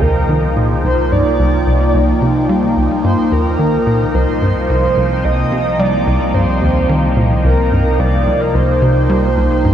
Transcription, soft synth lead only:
0, 0, Header, 1, 2, 480
1, 0, Start_track
1, 0, Key_signature, -3, "minor"
1, 0, Tempo, 550459
1, 732, Time_signature, 4, 2, 24, 8
1, 8489, End_track
2, 0, Start_track
2, 0, Title_t, "Soft synth lead"
2, 0, Program_c, 0, 80
2, 15, Note_on_c, 0, 70, 88
2, 460, Note_off_c, 0, 70, 0
2, 732, Note_on_c, 0, 72, 100
2, 974, Note_on_c, 0, 74, 112
2, 987, Note_off_c, 0, 72, 0
2, 1933, Note_off_c, 0, 74, 0
2, 2656, Note_on_c, 0, 72, 95
2, 2897, Note_on_c, 0, 70, 91
2, 2910, Note_off_c, 0, 72, 0
2, 3614, Note_on_c, 0, 72, 101
2, 3627, Note_off_c, 0, 70, 0
2, 4087, Note_off_c, 0, 72, 0
2, 4092, Note_on_c, 0, 72, 99
2, 4572, Note_on_c, 0, 75, 117
2, 4585, Note_off_c, 0, 72, 0
2, 5050, Note_on_c, 0, 74, 108
2, 5064, Note_off_c, 0, 75, 0
2, 5529, Note_on_c, 0, 72, 95
2, 5542, Note_off_c, 0, 74, 0
2, 6251, Note_off_c, 0, 72, 0
2, 6491, Note_on_c, 0, 70, 100
2, 6970, Note_on_c, 0, 74, 114
2, 6983, Note_off_c, 0, 70, 0
2, 7333, Note_on_c, 0, 70, 93
2, 7346, Note_off_c, 0, 74, 0
2, 7453, Note_on_c, 0, 72, 104
2, 7466, Note_off_c, 0, 70, 0
2, 8489, Note_off_c, 0, 72, 0
2, 8489, End_track
0, 0, End_of_file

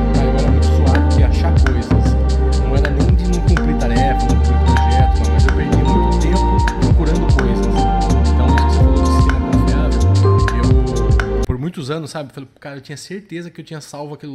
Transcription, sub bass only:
0, 0, Header, 1, 2, 480
1, 0, Start_track
1, 0, Tempo, 476190
1, 1196, Time_signature, 4, 2, 24, 8
1, 11537, End_track
2, 0, Start_track
2, 0, Title_t, "Sub bass"
2, 0, Program_c, 0, 38
2, 0, Note_on_c, 0, 32, 99
2, 474, Note_on_c, 0, 39, 86
2, 489, Note_off_c, 0, 32, 0
2, 1804, Note_off_c, 0, 39, 0
2, 1917, Note_on_c, 0, 36, 80
2, 2633, Note_off_c, 0, 36, 0
2, 2639, Note_on_c, 0, 32, 82
2, 2863, Note_off_c, 0, 32, 0
2, 2880, Note_on_c, 0, 36, 85
2, 3103, Note_off_c, 0, 36, 0
2, 3115, Note_on_c, 0, 31, 98
2, 4320, Note_on_c, 0, 38, 87
2, 4335, Note_off_c, 0, 31, 0
2, 5647, Note_off_c, 0, 38, 0
2, 5759, Note_on_c, 0, 34, 85
2, 6607, Note_off_c, 0, 34, 0
2, 6629, Note_on_c, 0, 31, 83
2, 6947, Note_off_c, 0, 31, 0
2, 6963, Note_on_c, 0, 31, 100
2, 8162, Note_on_c, 0, 38, 85
2, 8177, Note_off_c, 0, 31, 0
2, 9488, Note_off_c, 0, 38, 0
2, 9602, Note_on_c, 0, 34, 81
2, 10079, Note_on_c, 0, 43, 103
2, 10095, Note_off_c, 0, 34, 0
2, 10546, Note_off_c, 0, 43, 0
2, 10554, Note_on_c, 0, 34, 96
2, 10781, Note_off_c, 0, 34, 0
2, 10799, Note_on_c, 0, 32, 99
2, 11537, Note_off_c, 0, 32, 0
2, 11537, End_track
0, 0, End_of_file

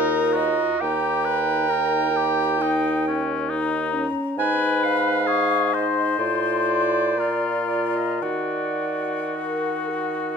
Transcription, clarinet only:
0, 0, Header, 1, 2, 480
1, 0, Start_track
1, 0, Key_signature, -6, "minor"
1, 0, Tempo, 898204
1, 428, Time_signature, 4, 2, 24, 8
1, 3303, Tempo, 972447
1, 3783, Tempo, 1090909
1, 5195, End_track
2, 0, Start_track
2, 0, Title_t, "Clarinet"
2, 0, Program_c, 0, 71
2, 0, Note_on_c, 0, 70, 107
2, 192, Note_on_c, 0, 75, 97
2, 200, Note_off_c, 0, 70, 0
2, 432, Note_on_c, 0, 79, 105
2, 440, Note_off_c, 0, 75, 0
2, 2101, Note_off_c, 0, 79, 0
2, 2345, Note_on_c, 0, 80, 115
2, 2584, Note_on_c, 0, 77, 100
2, 2592, Note_off_c, 0, 80, 0
2, 3062, Note_on_c, 0, 75, 75
2, 3070, Note_off_c, 0, 77, 0
2, 3305, Note_on_c, 0, 74, 103
2, 3313, Note_off_c, 0, 75, 0
2, 4008, Note_off_c, 0, 74, 0
2, 4011, Note_on_c, 0, 74, 66
2, 4136, Note_on_c, 0, 75, 60
2, 4143, Note_off_c, 0, 74, 0
2, 4248, Note_off_c, 0, 75, 0
2, 4251, Note_on_c, 0, 74, 72
2, 4750, Note_on_c, 0, 75, 53
2, 4757, Note_off_c, 0, 74, 0
2, 5195, Note_off_c, 0, 75, 0
2, 5195, End_track
0, 0, End_of_file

